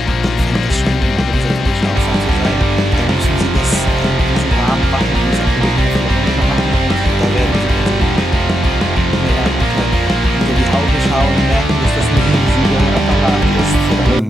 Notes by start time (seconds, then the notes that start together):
0.07 A#1 A#2 F3 A#3, kick, open hi-hat
0.24 snare
0.39 A#1 A#2 F3 A#3, kick, open hi-hat
0.54 A#2 F3 A#3, snare
0.70 C2 C3 G3 C4, kick, open hi-hat
0.86 snare
1.01 G2 C3 G3 C4, kick, open hi-hat
1.17 C2 C3 G3 C4, snare
1.33 C2 C3 G3 C4, kick, open hi-hat
1.50 snare
1.65 G2 C3 G3 C4, kick, open hi-hat
1.81 C3 G3 C4, snare
1.97 G1 G2 D3 G3, kick, open hi-hat
2.14 snare
2.28 D2 G2 D3 G3, kick, open hi-hat
2.44 G1 G2 D3 G3, snare
2.61 G1 G2 D3 G3, kick, open hi-hat
2.78 snare
2.92 E1 G2 D3 G3, kick, open hi-hat
3.08 F1 F2 C3 F3, snare
3.24 F1 F2 C3 F3, kick, open hi-hat
3.41 snare
3.55 C2 F2 C3 F3, kick, open hi-hat
3.72 F1 F2 C3 F3, snare
3.87 F1 F2 C3 F3, kick, open hi-hat
4.04 snare
4.18 C2 F2 C3 F3, kick, open hi-hat
4.35 F2 C3 F3, snare
4.50 A#1 A#2 F3 A#3, kick, open hi-hat
4.68 snare
4.81 F2 A#2 F3 A#3, kick, open hi-hat
4.97 A#1 A#2 F3 A#3, snare
5.12 A#1 A#2 F3 A#3, kick, open hi-hat
5.33 snare
5.46 B1 A#2 F3 A#3, kick, open hi-hat
5.61 A#2 F3 A#3, snare
5.77 C2 C3 G3 C4, kick, open hi-hat
5.95 snare
6.08 G2 C3 G3 C4, kick, open hi-hat
6.24 C2 C3 G3 C4, snare
6.41 C2 C3 G3 C4, kick, open hi-hat
6.58 snare
6.73 F#1 C3 G3 C4, kick, open hi-hat
6.88 C3 G3 C4, snare
7.03 G1 G2 D3 G3, kick, open hi-hat
7.23 snare
7.35 D2 G2 D3 G3, kick, open hi-hat
7.52 G1 G2 D3 G3, snare
7.67 G1 G2 D3 G3, kick, open hi-hat
7.86 snare
8.00 E1 G2 D3 G3, kick, open hi-hat
8.16 F1 F2 C3 F3, snare
8.32 F1 F2 C3 F3, kick, open hi-hat
8.50 snare
8.64 C2 F2 C3 F3, kick, open hi-hat
8.81 F1 F2 C3 F3, snare
8.96 F1 F2 C3 F3, kick, open hi-hat
9.13 snare
9.28 C2 F2 C3 F3, kick, open hi-hat
9.44 F2 C3 F3, snare
9.59 A#1 A#2 F3 A#3, kick, open hi-hat
9.78 snare
9.92 F2 A#2 F3 A#3, kick, open hi-hat
10.07 A#1 A#2 F3 A#3, snare
10.24 A#1 A#2 F3 A#3, kick, open hi-hat
10.41 snare
10.56 F2 A#2 F3 A#3, kick, open hi-hat
10.72 A#2 F3 A#3, snare
10.88 C2 C3 G3 C4, kick, open hi-hat
11.05 snare
11.20 G2 C3 G3 C4, kick, open hi-hat
11.36 C2 C3 G3 C4, snare
11.51 D2 D3 A3 D4, kick, open hi-hat
11.69 snare
11.84 A2 D3 A3 D4, kick, snare
12.01 D3 A3 D4, floor tom
12.17 G1 G2 D3 G3, kick, crash
12.33 G2 D3 G3, snare
12.48 G1 G2 D3 G3, kick, ride
12.63 G1 G2 D3 G3, snare
12.79 G1 G2 D3 G3, kick, ride
12.94 D2 G2 D3 G3, snare
13.10 G1 G2 D3 G3, kick, ride
13.26 G2 D3 G3, snare
13.42 G1 G2 D3 G3, kick, ride
13.57 G1 G2 D3 G3, snare
13.74 G1 G2 D3 G3, kick, ride
13.89 B1 G2 D3 G3, snare
14.06 G1 G2 D3 G3, kick, ride